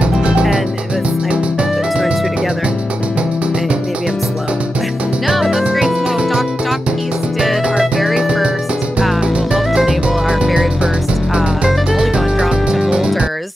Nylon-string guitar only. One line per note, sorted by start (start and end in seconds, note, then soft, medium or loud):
0.00 0.50 E3 medium
0.12 0.35 G3 medium
0.12 0.35 C4 medium
0.12 0.36 E4 medium
0.36 0.73 G3 medium
0.36 0.73 C4 medium
0.36 0.74 E4 medium
0.52 1.03 A2 medium
0.90 1.27 G3 soft
0.90 1.27 C4 soft
0.90 1.27 E4 medium
1.05 1.55 E3 medium
1.29 1.53 G3 soft
1.29 1.53 C4 soft
1.29 1.53 E4 soft
1.57 2.08 G2 medium
1.57 1.93 E3 soft
1.57 1.93 B3 soft
1.57 1.94 D4 medium
1.94 2.31 E3 soft
1.94 2.32 B3 soft
1.94 2.32 D4 medium
2.10 2.61 G2 medium
2.35 2.59 E3 soft
2.35 2.59 B3 medium
2.35 2.59 D4 medium
2.63 3.13 A2 medium
2.63 2.88 G3 soft
2.63 2.88 C4 soft
2.63 2.88 E4 soft
3.00 3.37 G3 soft
3.00 3.37 C4 medium
3.00 3.38 E4 soft
3.16 3.66 E3 medium
3.41 3.64 G3 soft
3.41 3.65 C4 soft
3.41 3.65 E4 medium
3.68 4.19 B2 medium
3.68 3.94 G3 soft
3.68 3.94 D4 medium
3.68 3.94 F4 medium
4.06 4.43 G3 medium
4.06 4.43 D4 medium
4.06 4.43 F4 medium
4.22 4.72 B2 medium
4.47 4.70 G3 soft
4.47 4.70 D4 medium
4.47 4.71 F4 medium
4.74 5.25 C3 medium
4.74 4.97 G3 soft
4.74 4.97 A#3 soft
4.74 4.98 E4 medium
5.00 5.26 G3 soft
5.00 5.26 A#3 soft
5.00 5.26 E4 soft
5.28 5.78 G2 medium
5.42 5.77 G3 soft
5.42 5.77 A#3 soft
5.42 5.77 E4 medium
5.81 6.31 F3 medium
5.81 6.16 C4 medium
5.81 6.17 E4 medium
5.81 6.17 A4 medium
6.18 6.54 C4 medium
6.18 6.55 E4 medium
6.18 6.55 A4 medium
6.33 6.84 C3 medium
6.59 6.77 C4 soft
6.59 6.77 E4 medium
6.59 6.77 A4 medium
6.87 7.37 E3 medium
6.87 7.22 B3 soft
6.87 7.22 D4 soft
6.87 7.22 G#4 soft
7.24 7.60 B3 medium
7.24 7.61 D4 medium
7.24 7.61 G#4 medium
7.39 7.89 B2 medium
7.65 7.81 B3 soft
7.65 7.81 D4 soft
7.65 7.81 G#4 medium
7.92 8.42 E3 medium
7.92 8.27 B3 medium
7.92 8.28 D4 soft
7.92 8.28 G#4 medium
8.30 8.66 B3 medium
8.30 8.66 D4 medium
8.30 8.67 G#4 medium
8.45 8.95 B2 medium
8.69 8.92 B3 medium
8.69 8.93 D4 medium
8.69 8.93 G#4 medium
8.98 9.48 A3 soft
8.98 9.20 C4 soft
8.98 9.20 E4 soft
8.98 9.20 B4 medium
9.23 9.59 C4 soft
9.23 9.59 E4 soft
9.23 9.59 B4 soft
9.50 10.00 E3 soft
9.64 9.86 C4 soft
9.64 9.86 E4 soft
9.64 9.87 B4 soft
9.88 10.24 F3 medium
9.88 10.25 B3 medium
9.88 10.25 D4 soft
10.03 10.53 G2 soft
10.28 10.38 F3 soft
10.28 10.38 B3 soft
10.28 10.38 D4 medium
10.40 10.77 F3 medium
10.40 10.77 B3 soft
10.40 10.77 D4 medium
10.55 11.06 D3 soft
10.80 11.05 F3 medium
10.80 11.06 B3 soft
10.80 11.06 D4 medium
11.07 11.58 F#2 soft
11.07 11.30 F#3 medium
11.07 11.30 A3 soft
11.07 11.31 D4 medium
11.33 11.59 F#3 medium
11.33 11.59 A3 soft
11.33 11.59 D4 medium
11.61 12.11 F#2 soft
11.75 12.10 F#3 soft
11.75 12.10 A3 soft
11.75 12.10 D4 soft
12.13 12.64 G2 soft
12.13 12.39 F3 soft
12.13 12.39 B3 soft
12.13 12.39 D4 medium
12.51 12.88 F3 medium
12.51 12.88 B3 soft
12.51 12.88 D4 medium
12.67 13.17 D3 soft
12.91 13.01 F3 soft
12.91 13.02 B3 medium
12.91 13.02 D4 medium
13.04 13.28 G3 medium
13.04 13.28 A3 medium
13.04 13.28 E4 medium
13.19 13.28 C3 soft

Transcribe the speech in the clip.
And it was, I put two and two together. I, maybe I'm slow. no, that's great. So Doc Doc Keys did our very first, uh, well, helped enable our very first uh, Polygon drop to holders.